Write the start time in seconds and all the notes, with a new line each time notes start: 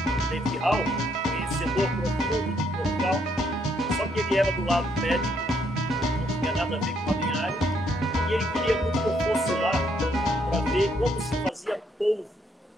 0.06 B1 B4, snare, low agogo, shekere
0.19 E4, kick, shekere
0.33 high conga
0.45 B3, snare, low agogo, shekere
0.61 G#4
0.72 D#4 E4, kick, high conga, shekere
0.86 B4, snare, high conga, low agogo
0.98 C#4 E4, shekere
1.13 E5, shekere
1.25 B1 B3 E4, kick, snare, low agogo, shekere
1.39 G#4, high conga
1.51 D#4 E4, low conga, shekere
1.66 B4, snare, shekere
1.77 B1 B3, kick, snare, low agogo, shekere
1.93 high conga
2.05 G#3 D#4, shekere
2.19 F#2 B4, snare, low agogo, shekere
2.32 D#4, kick, shekere
2.46 high conga
2.58 B3, low conga, low agogo, shekere
2.74 G#4
2.85 D#4, kick, high conga, shekere
2.99 B4, snare, high conga, low agogo
3.12 C#4 D#4, shekere
3.26 D#5, shekere
3.38 D#2 B3 D#4, kick, snare, low agogo, shekere
3.52 G#4, high conga
3.64 D#4, low conga, shekere
3.79 B4, snare, shekere
3.89 E2 B3 E4, kick, snare, low agogo, shekere
4.06 high conga
4.16 G#3 E4, shekere
4.31 B1, snare, low agogo, shekere
4.44 E4, kick, shekere
4.58 high conga
4.70 B3, snare, low agogo, shekere
4.84 G#4
4.96 D#4 E4, kick, high conga, shekere
5.10 B4, snare, high conga, low agogo
5.23 C#4 E4, shekere
5.37 E5, shekere
5.49 B1 B3 E4, kick, snare, low agogo, shekere
5.63 high conga
5.76 D#4 E4, low conga, shekere
5.90 B4, snare, shekere
6.02 B1 B3 D#4, kick, snare, low agogo, shekere
6.16 high conga, low conga
6.28 G#3 D#4, shekere
6.42 F#2 B4, snare, low agogo
6.55 D#4, kick, shekere
6.69 high conga
6.81 B3, low conga, low agogo, shekere
6.96 G#4, shekere
7.07 D#4, kick, high tom, high conga, shekere
7.22 B4, high tom, high conga, low agogo
7.34 C#4 D#4, shekere
7.48 D#5, mid tom
7.61 F#2 B3 D#4, kick, snare, high conga, low agogo, shekere
7.75 G#4, high conga
7.87 B3 D#4, kick, low conga, shekere
8.02 B4, snare, low conga
8.14 E2 G#3 B3 E4 B4, kick, snare, low agogo, shekere
8.40 G#3 E4, shekere
8.54 E2 B3 B4 D#5, snare, low agogo, shekere
8.67 E4, kick, shekere
8.81 E2
8.94 B3 E5, snare, low conga, low agogo, shekere
9.07 muted clean electric guitar stroke, high conga, shekere
9.20 D#4 E4, kick, shekere
9.35 B4, snare, low agogo
9.46 G#3 C#4 E4 C#5, high conga, shekere
9.61 E5
9.72 E2 B3 E4, kick, snare, low conga, low agogo, shekere
9.88 G#4
9.99 C#2 G#3 D#4 E4 B4, shekere
10.12 D#3 G#4 B4, snare, high conga, shekere
10.25 B1 B3 D#4, kick, snare, low agogo, shekere
10.52 F#3 D#4, shekere
10.66 B1 B4, snare, low agogo, shekere
10.79 D#4, kick, shekere
10.94 B1
11.05 B3, low conga, low agogo, shekere
11.19 G#4, high conga, shekere
11.32 D#4, kick, shekere